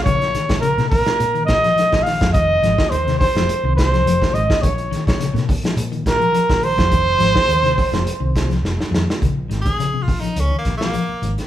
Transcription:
<<
  \new Staff \with { instrumentName = "Trumpet" } { \time 4/4 \key bes \minor \tempo 4 = 105 des''4 bes'8 bes'4 ees''4 f''8 | ees''4 c''8 c''4 c''4 ees''8 | des''8. des''8. r4 bes'4 c''8~ | c''2. r4 |
r1 | }
  \new Staff \with { instrumentName = "Tenor saxophone" } { \time 4/4 \key bes \minor r1 | r1 | r1 | r1 |
\tuplet 3/2 { r4 aes'8~ aes'8 f'8 ees'8 des'8 bes8 bes8~ } bes8 r8 | }
  \new Staff \with { instrumentName = "Clean electric guitar" } { \clef bass \time 4/4 \key bes \minor des8 ees8 des16 c8 r8 ees8 f16 f8 ees8 | ees8 f8 ees16 c8 f8 ees8 f16 f8 ees8 | r8 ees8 des16 c8 f8 ees8 f16 f8 ees8 | ees8 f8 ees16 c8 f8 ees8 f16 r8 ees8 |
des8 ees8 des16 c8 f8 ees8 f16 f8 ees8 | }
  \new Staff \with { instrumentName = "Fingered electric bass" } { \clef bass \time 4/4 \key bes \minor bes,,8 r16 bes,,8 bes,8 r16 bes,8 bes,16 r8 bes,,8 f,16 | f,,8 aes,,16 r16 ees,8 r16 f,,16 r16 c,8. f,,16 r16 aes,,16 r16 | bes,,8 r16 bes,,8 bes,8 r16 bes,8 bes,16 r8 bes,,8 f,16 | f,,8 aes,,16 r16 ees,8 r16 f,,16 r16 c,8. f,,16 r16 f,16 r16 |
bes,,8 aes,,16 bes,,8. bes,,16 r16 des,16 r16 bes,,8 r8 aes,,16 r16 | }
  \new DrumStaff \with { instrumentName = "Drums" } \drummode { \time 4/4 <hh bd>16 <hh sn>16 <hh sn>16 <hh bd sn>16 hh16 <hh sn>16 <hho bd>16 <hh sn>16 hh16 hh16 <hh bd sn>16 <hh sn>16 <hh sn>16 <hh bd sn>16 <hho sn>16 <hh bd sn>16 | <hh bd>8 <hh sn>16 <bd sn>16 hh16 <hh sn>16 <hho bd sn>16 <hh sn>16 hh8 <hh bd sn>16 <hh sn>16 hh16 <bd sn>16 hh16 <bd sn>16 | <hh bd>16 hh16 <hh sn>16 <hh bd sn>16 <hh sn>16 <hh sn>16 <hho bd>16 <hh sn>16 hh16 hh16 <hh bd sn>16 hh16 hh16 <hh bd sn>16 hho16 <hh bd sn>16 | <hh bd>8 <hh sn>16 <bd sn>16 hh16 <hh sn>16 <hho bd>16 <hh sn>16 hh8 <hh bd sn>16 <hh sn>16 sn16 sn16 sn16 sn16 |
<hh bd>8 <hh sn>16 <hh bd>16 hh8 <hho bd>16 hh16 hh8 <hh bd sn>16 sn16 hh8 hh16 <hh sn>16 | }
>>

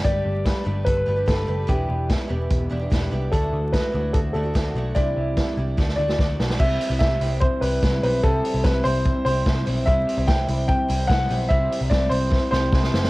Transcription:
<<
  \new Staff \with { instrumentName = "Upright piano" } { \time 4/4 \key c \lydian \tempo 4 = 147 d''4. r8 b'4 a'4 | g'4 r2. | a'4 b'4 a'8 a'4. | d''2~ d''8 d''4. |
e''4 e''4 c''8 b'4 b'8 | a'4 b'8 c''4 c''4 r8 | e''4 g''4 g''4 fis''4 | e''4 d''8 c''4 c''4. | }
  \new Staff \with { instrumentName = "Clean electric guitar" } { \time 4/4 \key c \lydian g8 d'8 b'8 d'8 a'16 b'16 g'8 b'8 g'8 | e8 b8 g'8 b8 g'8 d'8 g'8 d'8 | d8 a8 fis'8 a8 fis'8 d'8 fis'8 d'8 | c8 g8 e'8 g8 d8 d'8 fis'8 d'8 |
<c e'>8 g8 c'8 e'8 c'8 g8 e'8 c'8 | <c e'>8 g8 c'8 e'8 c'8 g8 e'8 c'8 | <c e'>8 g8 c'8 e'8 c'8 g8 e'8 c'8 | <c e'>8 g8 c'8 e'8 c'8 g8 e'8 c'8 | }
  \new Staff \with { instrumentName = "Twelve-string acoustic guitar" } { \time 4/4 \key c \lydian <g a d' g' b'>4. <a d' g' b'>4 <a d' g' b'>16 <d' g' b'>16 <a d' g' b'>8 <a d' g' b'>8 | <e b d' g'>4. <e b d' g'>4 <e b d' g'>16 <b d' g'>16 <e b d' g'>8 <e b d' g'>8 | <d e a d' fis'>4. <e a d' fis'>4 <e a d' fis'>16 <a d' fis'>16 <e a d' fis'>8 <e a d' fis'>8 | <c e g d' e'>4. <e g d' e'>8 <d a d' fis'>8 <d a d' fis'>16 <a d' fis'>16 <d a d' fis'>8 <d a d' fis'>8 |
<c g c' e'>8. <g c' e'>8. <c g c' e'>4 <c g c' e'>4 <c g c' e'>8 | <c g c' e'>8. <g c' e'>8. <c g c' e'>4 <c g c' e'>4 <c g c' e'>8 | <c g c' e'>8. <g c' e'>8. <c g c' e'>4 <c g c' e'>4 <c g c' e'>8 | <c g c' e'>8. <g c' e'>8. <c g c' e'>4 <c g c' e'>4 <c g c' e'>8 | }
  \new Staff \with { instrumentName = "Picked electric bass" } { \clef bass \time 4/4 \key c \lydian g,,8 g,,8. r16 g,,8 g,,8 g,,8 g,,8 fis,,8 | e,,8 e,,8. r16 e,,8 e,,8 e,,8 e,,8 c,8 | d,8 d,8. r16 d,8 d,8 d,8 d,8 b,,8 | c,8 c,8. r16 c,8 d,8 d,8 d,8 b,,8 |
c,8 r16 c,16 c,8 c,8. r16 c,8 c,8 b,,8 | c,8 r16 c,16 c,8 c,8. r16 c,8 c,8 b,,8 | c,8 r16 c,16 r8 c,8. r16 c,8 c,8 b,,8 | c,8 r16 c,16 c,8 c,8. r16 c,8 c,8 fis,,8 | }
  \new DrumStaff \with { instrumentName = "Drums" } \drummode { \time 4/4 <hh bd>4 <hh bd sn>4 <hh bd>4 <hh bd sn>4 | <hh bd>4 <hh bd sn>4 <hh bd>4 <hh bd sn>4 | <hh bd>4 <hh bd sn>4 <hh bd>4 <hh bd sn>4 | <hh bd>4 <hh bd sn>4 <bd sn>16 sn8 sn16 <bd sn>8 sn16 sn16 |
<cymc bd>8 hho8 <hh bd sn>8 hho8 <hh bd>8 hho8 <hh bd sn>8 hho8 | <hh bd>8 hho8 <hh bd sn>8 hho8 <hh bd>8 hho8 <hh bd sn>8 hho8 | <hh bd>8 hho8 <hh bd sn>8 hho8 <hh bd>8 hho8 <hh bd sn>8 hho8 | <hh bd>8 hho8 <hh bd sn>8 hho8 <bd sn>8 sn8 <bd sn>16 sn16 sn16 sn16 | }
>>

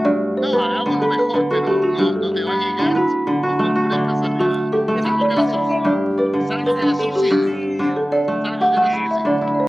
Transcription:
<<
  \new Staff \with { instrumentName = "Marimba" } { \time 12/8 \key d \mixolydian \tempo 4. = 124 d''4 c''8 b'4. a'8 b'8 b'8 a'8 g'8 fis'8 | g'8 a'8 g'4. e'8 fis'2 r4 | r4. fis'4 a'4 r8 d''8 e''8 d''8 e''8 | d''4 b'4. b'4 a'8 g'8 g'4~ g'32 r16. |
r8 a'8 d''4. fis''8 fis''4 e''8 d''8.~ d''32 d''32 c''8 | }
  \new Staff \with { instrumentName = "Kora" } { \time 12/8 \key d \mixolydian fis'8 r2 r8 b'4. fis'4 fis'8~ | fis'8 r2 r8 b'4. fis'4 fis'8 | d'4 a'4. g'4 e'4 d'8 e'4 | g'4 d''4. c'4. r8 g'8 a'4 |
d'4 a'4. g'4 e'4 d'8 e'4 | }
  \new Staff \with { instrumentName = "Kora" } { \clef bass \time 12/8 \key d \mixolydian g,4 r8 b4 d8 r4 d4 a4 | g,4 r8 b4 d8 r4 d4 a4 | d4 r8 a4 r8 a4 r8 d4 r8 | g,4 r8 d4 r8 d4 r8 g,4 r8 |
d4 r8 a4 r8 a4 r8 d4 r8 | }
>>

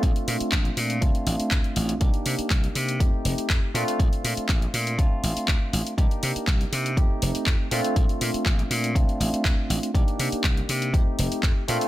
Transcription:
<<
  \new Staff \with { instrumentName = "Tine electric piano" } { \time 4/4 \key c \dorian \tempo 4 = 121 <a c' d' f'>2 <a c' d' f'>2 | <bes d' ees' g'>2 <a c' ees' g'>4. <a c' d' f'>8~ | <a c' d' f'>2 <a c' d' f'>2 | <bes d' ees' g'>2 <a c' ees' g'>4. <a c' d' f'>8~ |
<a c' d' f'>2 <a c' d' f'>2 | <bes d' ees' g'>2 <a c' ees' g'>4. <a c' d' f'>8 | }
  \new Staff \with { instrumentName = "Slap bass" } { \clef bass \time 4/4 \key c \dorian bes,,8 bes,8 bes,,8 bes,8 d,8 a,,8 d,8 a,,8 | c,8 c8 c,8 c8 f,8 f,,8 f,8 bes,8 | bes,,8 bes,8 bes,,8 bes,8 d,8 a,,8 d,8 a,,8 | c,8 c8 c,8 c8 f,8 f,,8 f,8 bes,8 |
bes,,8 bes,8 bes,,8 bes,8 d,8 a,,8 d,8 a,,8 | c,8 c8 c,8 c8 f,8 f,,8 f,8 bes,8 | }
  \new DrumStaff \with { instrumentName = "Drums" } \drummode { \time 4/4 <hh bd>16 hh16 hho16 hh16 <hc hh bd>16 hh16 hho16 hh16 <hh bd>16 hh16 hho16 hh16 <hc hh bd>16 hh16 hho16 hh16 | <hh bd>16 hh16 hho16 hh16 <hc hh bd>16 hh16 hho16 hh16 <hh bd>8 hho16 hh16 <hc hh bd>8 hho16 hh16 | <hh bd>16 hh16 hho16 hh16 <hc hh bd>16 hh16 hho16 hh16 <hh bd>8 hho16 hh16 <hc hh bd>8 hho16 hh16 | <hh bd>16 hh16 hho16 hh16 <hc hh bd>16 hh16 hho16 hh16 <hh bd>8 hho16 hh16 <hc hh bd>8 hho16 hh16 |
<hh bd>16 hh16 hho16 hh16 <hc hh bd>16 hh16 hho16 hh16 <hh bd>16 hh16 hho16 hh16 <hc hh bd>8 hho16 hh16 | <hh bd>16 hh16 hho16 hh16 <hc hh bd>16 hh16 hho16 hh16 <hh bd>8 hho16 hh16 <hc hh bd>8 hho16 hh16 | }
>>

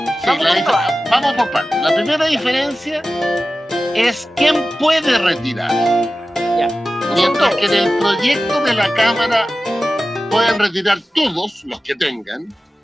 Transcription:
<<
  \new Staff \with { instrumentName = "Resonator guitar played with a steel bar" } { \time 4/4 \key f \dorian \tempo 4 = 181 g''8 f''8 d''8 f''8 g''8 f''8 ees''8 d''8 | c''8 ees''8 g''8 e''8 f''4 r4 | r4 ees''8 d''4. c''8 r8 | r4 f''8 ees''4. d''8 r8 |
r4 g''8 f''4. f''8 r8 | r8 aes'8 c''8 des''8 d''8 ees''8 c''8 a'8 | bes'8 b'8 c''8 d''8 ees''8 d''8 c''8 b'8 | bes'8 b'8 c''8 d''8 ees''8 g'8 bes'8 ees''8 | }
  \new Staff \with { instrumentName = "Steel-string acoustic guitar" } { \time 4/4 \key f \dorian << { r4 <g bes ees' g'>8 <ees' g'>8 r4 <g bes ees' g'>4 | r4 <f aes c' f'>8 <c' f'>8 r4 <f aes c' f'>4 | r4 <f aes c' f'>4 r4 <f aes c' f'>4 | r4 <f aes c' f'>8 <c' f'>8 r4 <f aes c' f'>4 |
r4 <f bes d' f'>4 r4 <f bes d' f'>4 | r4 <f bes d' f'>8 <d' f'>8 r4 <f bes d' f'>8 <d' f'>8 | r4 <g bes ees' g'>8 <ees' g'>8 r4 <g bes ees' g'>8 <ees' g'>8 | r4 <g bes ees' g'>8 <ees' g'>8 r4 <g bes ees' g'>4 | } \\ { ees2 bes,2 | f,2 c2 | f,2 c2 | f,2 c2 |
bes,2 f,2 | bes,2 f,2 | ees2 bes,2 | ees2 bes,2 | } >> }
>>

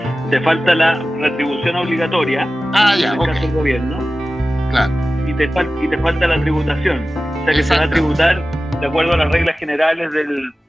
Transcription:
<<
  \new Staff \with { instrumentName = "Clean electric guitar" } { \time 4/4 \key c \mixolydian \tempo 4 = 76 <c a'>8 f'8 c'8 f'8 c8 e'8 g'8 e'8 | <c g'>16 e'16 c'16 e'16 c'16 g'16 e'16 g'16 <c g'>16 e'16 c'16 e'16 c'16 g'16 e'16 g'16 | <d a'>16 d'16 c'16 d'16 c'16 a'16 d'16 a'16 <d a'>16 d'16 c'16 d'16 c'16 a'16 d'16 a'16 | }
  \new Staff \with { instrumentName = "Grand piano" } { \time 4/4 \key c \mixolydian c16 a16 a'16 c''16 a'16 a16 c''16 a'16 c16 g16 c'16 g'16 c'16 g16 e'16 g'16 | c4 <c' e' g'>4 <c' e' g'>4 <c' e' g'>4 | d4 <c' d' f'>4 <c' d' f'>4 <c' d' f'>4 | }
  \new Staff \with { instrumentName = "Fingered electric bass" } { \clef bass \time 4/4 \key c \mixolydian r1 | c,4. c,8 c,4. c,8 | d,4. d,8 d,4. e,8 | }
  \new DrumStaff \with { instrumentName = "Drums" } \drummode { \time 4/4 r4 r4 r4 r4 | r4 r4 r4 r4 | r4 r4 sn16 sn8 tommh16 toml8 tomfh16 tomfh16 | }
>>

